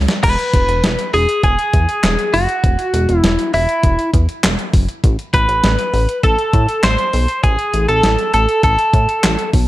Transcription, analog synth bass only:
0.24 0.37 E1 loud
0.54 0.67 E1 loud
0.68 0.82 E1 loud
0.84 0.97 E1 loud
1.14 1.27 E1 loud
1.44 1.57 E1 loud
1.73 1.87 E2 loud
2.04 2.17 E1 loud
2.34 2.47 F#1 medium
2.64 2.77 E1 loud
2.94 3.07 E1 loud
3.09 3.22 E1 medium
3.24 3.37 E1 loud
3.54 3.67 E1 loud
3.84 3.97 E1 loud
4.14 4.27 E2 loud
4.44 4.57 E1 loud
4.74 4.87 F#1 medium
5.04 5.17 A1 loud
5.34 5.47 A1 loud
5.49 5.62 A1 loud
5.64 5.77 A1 loud
5.94 6.07 A1 loud
6.23 6.37 A1 loud
6.53 6.67 A2 loud
6.84 6.97 A1 loud
7.14 7.27 B1 medium
7.44 7.57 A1 loud
7.74 7.87 A1 loud
7.89 8.02 A1 loud
8.04 8.17 A1 loud
8.34 8.47 A1 loud
8.63 8.77 A1 medium
8.94 9.07 A2 loud
9.24 9.37 A1 loud
9.54 9.67 B1 medium

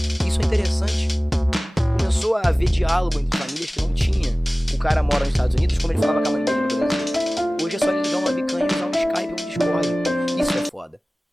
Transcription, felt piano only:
5.97 9.54 A3 medium
5.97 9.56 A4 medium
6.04 9.57 C5 medium
6.04 9.59 E5 medium
9.56 10.69 F3 medium
9.56 10.69 F4 medium
9.62 10.69 A4 medium
9.62 10.69 C5 medium

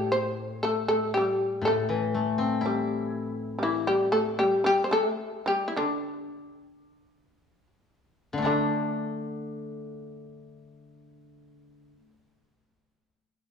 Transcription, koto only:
0.00 1.60 A2 soft
1.61 4.63 A2 soft
1.89 3.88 E3 soft
2.14 4.14 A3 soft
2.38 4.38 C4 soft
2.61 4.63 E4 soft
8.33 11.91 D3 soft
8.38 11.95 A3 soft
8.42 12.00 D4 soft

